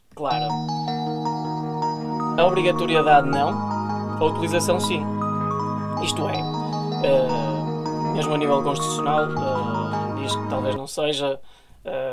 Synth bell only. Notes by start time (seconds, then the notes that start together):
0.31 F#5
0.50 A#5
0.69 G#5
0.88 F#5
1.25 A#5
1.82 A#5
2.20 D#6
2.49 C#6
2.76 C#6
2.95 D#6
3.14 F6
3.33 G#5
3.52 B5
3.71 A#5
3.89 G#5
4.27 B5
4.84 B5
5.21 D#6
5.51 C#6
5.59 B5
5.97 G#5
6.35 F#5
6.54 A#5
6.73 G#5
6.92 F#5
7.29 A#5
7.86 A#5
8.24 D#6
8.52 C#6
8.80 C#6
8.99 D#6
9.18 F6
9.37 G#5
9.55 B5
9.74 A#5
9.93 G#5
10.31 B5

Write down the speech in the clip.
clara. A obrigatoriedade não, a utilização sim. Isto é, uh, mesmo a nível constitucional, uh, diz que talvez não seja